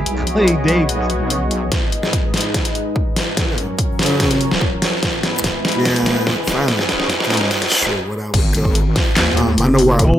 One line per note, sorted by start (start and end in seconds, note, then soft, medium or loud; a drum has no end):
0.00 1.68 G#4 medium
0.06 1.70 B1 medium
0.06 1.70 B3 medium
0.06 1.70 F#4 medium
0.06 1.70 C#5 medium
0.06 1.70 D#5 medium
0.06 closed hi-hat medium
0.27 closed hi-hat soft
0.48 closed hi-hat medium
0.68 closed hi-hat medium
0.89 closed hi-hat medium
1.10 closed hi-hat soft
1.30 closed hi-hat medium
1.51 closed hi-hat soft
1.72 3.36 G#2 medium
1.72 3.36 G#3 medium
1.72 3.36 D#4 medium
1.72 3.36 B4 medium
1.72 3.36 D#5 medium
1.72 kick medium
1.72 snare soft
1.72 closed hi-hat medium
1.92 closed hi-hat medium
2.03 snare soft
2.13 kick medium
2.13 closed hi-hat medium
2.34 snare medium
2.34 closed hi-hat soft
2.37 closed hi-hat medium
2.41 closed hi-hat medium
2.54 kick loud
2.54 snare soft
2.54 closed hi-hat medium
2.65 closed hi-hat medium
2.75 closed hi-hat medium
2.96 kick medium
3.16 snare medium
3.16 open hi-hat medium
3.37 5.01 F#2 medium
3.37 5.01 F#3 medium
3.37 5.01 C#4 medium
3.37 5.01 A#4 medium
3.37 5.01 C#5 loud
3.37 kick medium
3.37 snare medium
3.37 closed hi-hat medium
3.58 closed hi-hat medium
3.79 kick medium
3.79 closed hi-hat medium
3.99 snare medium
3.99 closed hi-hat soft
4.03 closed hi-hat medium
4.06 closed hi-hat medium
4.20 kick loud
4.20 snare medium
4.20 closed hi-hat medium
4.31 closed hi-hat medium
4.41 closed hi-hat medium
4.51 snare medium
4.61 kick loud
4.82 snare medium
4.82 open hi-hat medium
5.03 6.67 G#2 medium
5.03 8.30 G#3 medium
5.03 6.67 B3 medium
5.03 6.67 E4 medium
5.03 8.30 B4 medium
5.03 kick loud
5.03 snare medium
5.03 closed hi-hat medium
5.23 snare medium
5.23 closed hi-hat medium
5.44 kick medium
5.44 snare medium
5.44 closed hi-hat medium
5.65 snare medium
5.65 closed hi-hat soft
5.68 closed hi-hat medium
5.72 closed hi-hat medium
5.85 kick medium
5.85 snare medium
5.85 closed hi-hat medium
5.96 closed hi-hat medium
6.06 snare medium
6.06 closed hi-hat medium
6.27 kick loud
6.27 snare medium
6.48 snare medium
6.48 open hi-hat medium
6.68 8.32 B2 medium
6.68 8.32 C#4 medium
6.68 8.32 D#4 medium
6.68 kick medium
6.68 snare medium
6.68 closed hi-hat medium
6.79 snare medium
6.89 snare loud
6.89 closed hi-hat medium
7.00 snare medium
7.10 kick medium
7.10 snare medium
7.10 closed hi-hat medium
7.20 snare medium
7.30 snare loud
7.30 closed hi-hat soft
7.34 closed hi-hat medium
7.37 snare medium
7.37 closed hi-hat medium
7.51 kick loud
7.51 snare loud
7.51 closed hi-hat medium
7.62 snare medium
7.62 closed hi-hat medium
7.72 snare loud
7.72 closed hi-hat medium
7.82 snare medium
8.34 8.53 G#1 loud
8.34 kick loud
8.34 closed hi-hat medium
8.34 crash loud
8.54 8.64 G#1 loud
8.54 closed hi-hat medium
8.65 8.94 G#1 loud
8.65 kick medium
8.75 closed hi-hat medium
8.96 kick loud
8.96 snare medium
8.96 closed hi-hat medium
9.16 9.56 D#2 medium
9.16 snare loud
9.16 clap medium
9.16 closed hi-hat medium
9.37 closed hi-hat medium
9.58 10.14 F#1 loud
9.58 closed hi-hat medium
9.79 open hi-hat medium
9.99 kick loud
9.99 closed hi-hat medium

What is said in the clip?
Clay Davis, man. Okay. Yeah. Um. Yeah. If I had another pick, I'm not sure what I would go. Um. I know where I Oh.